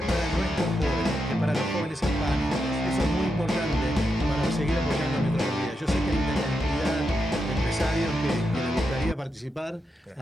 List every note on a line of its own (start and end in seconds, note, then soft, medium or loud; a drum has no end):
0.08 0.31 A1 medium
0.08 0.32 A2 medium
0.08 0.32 E3 medium
0.08 0.33 A3 medium
0.08 kick loud
0.08 snare loud
0.08 crash loud
0.08 crash medium
0.33 0.55 D2 loud
0.33 0.57 D3 loud
0.33 0.57 A3 medium
0.33 0.57 D4 medium
0.33 kick loud
0.56 0.79 A1 medium
0.56 0.77 A2 medium
0.56 0.77 E3 medium
0.56 snare loud
0.56 crash medium
0.82 1.04 E2 medium
0.82 1.05 E3 medium
0.82 1.05 B3 loud
0.82 1.06 E4 loud
0.82 kick loud
1.05 1.28 C2 loud
1.05 1.30 C3 medium
1.05 1.30 G3 medium
1.05 1.30 C4 loud
1.05 snare loud
1.05 crash medium
1.30 1.52 A1 medium
1.30 1.50 A2 medium
1.30 1.50 E3 medium
1.54 1.76 G2 loud
1.54 1.78 G3 medium
1.54 1.79 D4 loud
1.54 1.79 G4 loud
1.54 snare loud
1.54 crash medium
1.78 muted picked electric bass stroke soft
1.78 muted distorted electric guitar stroke medium
2.02 2.25 G1 medium
2.02 2.27 G2 medium
2.02 2.27 D3 loud
2.02 2.27 G3 loud
2.02 kick loud
2.02 snare loud
2.02 crash medium
2.28 2.49 D2 loud
2.28 2.51 D3 medium
2.28 2.52 A3 loud
2.28 2.52 D4 loud
2.28 kick loud
2.50 2.95 C2 loud
2.50 3.00 C3 loud
2.50 snare loud
2.50 crash medium
2.54 3.00 G3 medium
2.54 3.01 C4 loud
3.00 3.22 D2 medium
3.00 3.23 D3 medium
3.00 3.24 A3 medium
3.00 3.24 D4 loud
3.00 kick medium
3.00 snare loud
3.00 crash medium
3.24 3.46 A1 medium
3.24 3.44 A2 medium
3.24 3.44 E3 medium
3.49 3.71 A1 medium
3.49 3.72 A2 loud
3.49 3.72 E3 loud
3.49 3.72 A3 loud
3.49 snare loud
3.49 crash medium
3.72 3.94 D2 medium
3.72 3.95 D3 medium
3.72 3.97 A3 loud
3.72 3.97 D4 loud
3.72 kick loud
3.96 4.18 A1 medium
3.96 4.19 A2 loud
3.96 4.20 E3 medium
3.96 4.20 A3 loud
3.96 kick loud
3.96 snare loud
3.96 crash medium
4.20 4.43 D2 loud
4.20 4.44 D3 medium
4.20 4.44 A3 medium
4.20 4.45 D4 loud
4.20 kick loud
4.43 4.66 A1 medium
4.43 4.64 A2 medium
4.43 4.63 E3 medium
4.43 snare loud
4.43 crash medium
4.68 4.90 E2 loud
4.68 4.92 E3 loud
4.68 4.92 B3 loud
4.68 4.92 E4 loud
4.68 kick loud
4.90 5.14 C2 loud
4.90 5.16 C3 medium
4.90 5.16 G3 loud
4.90 5.16 C4 loud
4.90 snare loud
4.90 crash medium
5.15 5.38 A1 medium
5.15 5.36 A2 medium
5.15 5.36 E3 medium
5.39 5.62 G2 loud
5.39 5.63 G3 medium
5.39 5.63 D4 medium
5.39 5.64 G4 loud
5.39 snare loud
5.39 crash medium
5.63 muted picked electric bass stroke soft
5.63 muted distorted electric guitar stroke medium
5.88 6.11 G1 medium
5.88 6.12 G2 medium
5.88 6.11 D3 loud
5.88 6.13 G3 medium
5.88 kick loud
5.88 snare loud
5.88 crash medium
6.12 6.35 D2 medium
6.12 6.35 D3 medium
6.12 6.35 A3 medium
6.12 6.36 D4 loud
6.12 kick medium
6.35 6.59 C2 loud
6.35 6.59 C3 medium
6.35 6.60 G3 loud
6.35 6.60 C4 loud
6.35 snare loud
6.35 crash medium
6.61 7.06 D2 medium
6.61 7.07 D3 loud
6.61 7.07 A3 loud
6.61 7.08 D4 loud
6.61 kick loud
6.85 snare loud
6.85 crash medium
7.07 7.31 A1 loud
7.07 7.32 A2 loud
7.07 7.32 E3 medium
7.07 7.32 A3 loud
7.07 kick loud
7.32 7.56 G1 loud
7.32 7.56 G2 medium
7.32 7.56 D3 medium
7.32 7.57 G3 loud
7.32 snare loud
7.32 crash medium
7.57 7.80 A1 medium
7.57 7.79 A2 medium
7.57 7.80 E3 medium
7.57 7.81 A3 loud
7.57 kick loud
7.80 8.04 A1 medium
7.80 8.04 A2 medium
7.80 8.05 E3 loud
7.80 8.04 A3 loud
7.80 kick loud
7.80 snare loud
7.80 crash loud
7.80 crash medium
8.04 8.27 D2 medium
8.04 8.29 D3 medium
8.04 8.29 A3 loud
8.04 8.29 D4 loud
8.29 8.52 A1 medium
8.29 8.49 A2 medium
8.29 8.49 E3 medium
8.29 snare loud
8.29 crash medium
8.53 8.76 E2 medium
8.53 8.77 E3 medium
8.53 8.77 B3 loud
8.53 8.78 E4 loud
8.77 9.00 C2 medium
8.77 9.01 C3 medium
8.77 9.02 G3 medium
8.77 9.02 C4 loud
8.77 kick loud
8.77 snare loud
8.77 crash medium
9.02 9.13 A1 medium
9.02 9.13 A2 medium
9.02 9.13 E3 medium
9.02 kick loud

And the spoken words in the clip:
es para nuestros jóvenes, que es para los jóvenes hispanos. Así Eso es muy importante para seguir apoyando a nuestra comunidad. Yo sé que hay una cantidad de empresarios que, que les gustaría participar, Gracias.